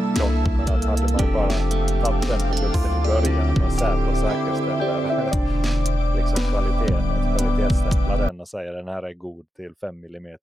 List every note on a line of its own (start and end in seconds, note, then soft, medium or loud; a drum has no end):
0.00 1.19 C3 medium
0.00 0.17 G3 loud
0.00 0.10 A#3 medium
0.00 0.66 A#3 medium
0.00 1.15 A#3 medium
0.00 0.11 D4 medium
0.00 0.12 E4 medium
0.00 0.15 E4 medium
0.00 0.13 A4 medium
0.00 1.19 A4 medium
0.00 1.15 E5 medium
0.00 1.15 A5 medium
0.00 1.17 E6 medium
0.14 0.44 C2 loud
0.14 1.18 A#3 medium
0.14 1.17 D4 medium
0.14 1.31 E4 medium
0.14 1.19 E4 medium
0.14 1.20 A4 medium
0.14 snare loud
0.14 closed hi-hat medium
0.46 1.16 C2 loud
0.46 kick loud
0.67 1.31 A#3 medium
0.67 kick loud
0.67 closed hi-hat medium
0.67 open hi-hat medium
0.82 closed hi-hat soft
0.97 closed hi-hat soft
1.08 closed hi-hat soft
1.16 2.70 F1 loud
1.16 3.38 F3 medium
1.16 2.19 C4 medium
1.16 2.20 D4 medium
1.16 2.74 G4 medium
1.16 3.24 A4 medium
1.16 3.24 F5 medium
1.16 5.29 G5 medium
1.16 5.29 D6 medium
1.16 kick loud
1.16 closed hi-hat medium
1.20 2.21 G4 medium
1.20 2.22 A4 medium
1.50 snare medium
1.71 3.38 A3 medium
1.71 closed hi-hat soft
1.88 closed hi-hat soft
2.05 closed hi-hat medium
2.22 2.51 B3 medium
2.22 2.53 C4 medium
2.22 2.51 G4 medium
2.22 snare loud
2.22 closed hi-hat medium
2.40 closed hi-hat medium
2.53 2.74 C4 medium
2.53 3.38 D4 medium
2.53 2.73 A4 medium
2.57 closed hi-hat medium
2.74 3.53 D2 loud
2.74 3.03 E4 medium
2.74 3.04 F4 medium
2.74 3.03 C5 medium
2.74 kick medium
2.74 open hi-hat medium
3.04 3.54 F4 medium
3.04 3.38 G4 medium
3.04 3.53 D5 medium
3.23 5.95 D3 medium
3.23 5.27 C4 medium
3.23 4.27 E4 medium
3.23 5.31 C5 medium
3.23 5.31 E5 medium
3.23 closed hi-hat medium
3.27 4.28 G4 medium
3.27 4.29 A4 medium
3.56 4.27 D1 loud
3.56 kick loud
3.78 5.95 G4 medium
3.78 closed hi-hat medium
4.30 5.95 E4 medium
4.59 4.80 G4 medium
4.59 4.80 E5 medium
4.80 5.45 C4 medium
4.80 5.09 G4 medium
4.80 5.10 D5 medium
4.80 5.11 G5 loud
5.10 5.32 E4 medium
5.10 5.60 C5 medium
5.10 5.33 E5 loud
5.31 6.84 E1 loud
5.31 8.29 B3 medium
5.31 6.33 D4 medium
5.31 6.39 D5 loud
5.31 8.29 E5 medium
5.31 8.29 G5 medium
5.31 8.29 D6 medium
5.31 kick loud
5.31 closed hi-hat medium
5.64 snare medium
5.86 closed hi-hat medium
6.35 6.87 B3 medium
6.35 7.35 B4 loud
6.35 snare loud
6.35 closed hi-hat medium
6.87 7.67 D1 loud
6.87 8.29 D3 medium
6.87 8.29 G3 medium
6.87 7.39 B3 medium
6.87 kick medium
7.38 8.29 B3 medium
7.38 8.29 B4 medium
7.38 closed hi-hat medium
7.70 7.91 E1 loud
7.70 kick medium
7.91 8.29 E1 loud
7.91 kick loud
7.91 closed hi-hat medium